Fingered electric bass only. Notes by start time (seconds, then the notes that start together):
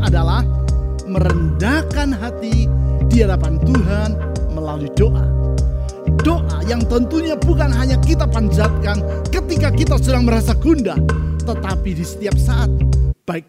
0.07 C2
1.17 D#2
2.52 C2
3.01 C2
3.62 D#2
4.97 C2
6.07 D#2
7.42 C2
7.91 C2
8.52 D#2
9.56 G1
9.74 A#1
9.87 C2
10.97 D#2
12.32 C2
12.81 C2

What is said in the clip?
adalah merendahkan hati di hadapan Tuhan melalui doa. Doa yang tentunya bukan hanya kita panjatkan ketika kita sedang merasa gundah, tetapi di setiap saat, baik